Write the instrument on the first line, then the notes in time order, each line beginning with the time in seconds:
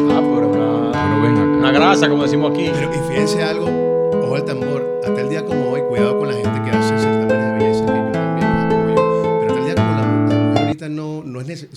nylon-string guitar
Already playing: D3 A3
0.10 B3
0.53 A3
0.93 D3
1.36 B3
1.77 A3
2.21 B3
2.66 E3
3.16 G#3
3.66 B3
4.12 G#3
4.61 B3
5.06 G#3
5.51 B3
5.97 G#3
6.44 A2
6.73 A3
7.02 A4
7.29 C5
7.60 A4
7.87 C4
8.14 E3
8.41 A3
8.70 A4
8.97 C5
9.24 A4
9.49 C4
9.77 A2
10.02 D4
10.30 D5
10.56 F5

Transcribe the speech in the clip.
Ah, pero una. Pero ven acá. Una grasa, como decimos aquí. Pero y fíjense algo, ojo al tambor, hasta el día como hoy, cuidado con la gente que hace certámenes de belleza, que yo también los apoyo, pero hasta el día como la, mu- la mujer ahorita no, no es neces- o